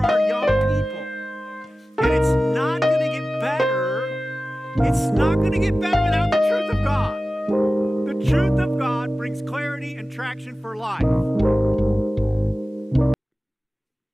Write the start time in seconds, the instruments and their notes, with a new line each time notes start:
Already playing: reed electric piano G#3 D#4 A#4 C5 G5
0.03 felt piano F5
0.09 felt piano D#5
0.42 felt piano D5
0.47 fretless electric bass G1, felt piano C5
1.98 reed electric piano C3, felt piano A4
2.02 fretless electric bass C2, reed electric piano C4 D#4, felt piano A#4
2.07 reed electric piano A#4 D#5
2.82 felt piano D#5
3.60 felt piano C5
4.75 fretless electric bass A#1, reed electric piano C3 C4 D#4 A#4
4.80 reed electric piano F5
5.12 reed electric piano G#3 D#4
5.16 fretless electric bass G#1, reed electric piano G4 A#4
5.22 reed electric piano C5
5.55 fretless electric bass G1
5.93 fretless electric bass G#1, felt piano F5
6.32 felt piano D#5
6.72 fretless electric bass G1
7.48 reed electric piano G#3 D#4 G4 A#4
7.53 reed electric piano C5
8.23 reed electric piano C3 C4
8.28 fretless electric bass C2, reed electric piano D#4 A#4
8.33 reed electric piano D5
10.99 fretless electric bass A#1, reed electric piano C3 C4 D#4 A#4
11.04 reed electric piano D#5
11.35 reed electric piano G#3 D#4
11.39 fretless electric bass G#1, reed electric piano G4 A#4
11.45 reed electric piano C5
11.78 fretless electric bass G1
12.17 fretless electric bass G#1
12.91 reed electric piano C3 C4
12.95 fretless electric bass C2, reed electric piano D#4 A#4
13.01 reed electric piano D5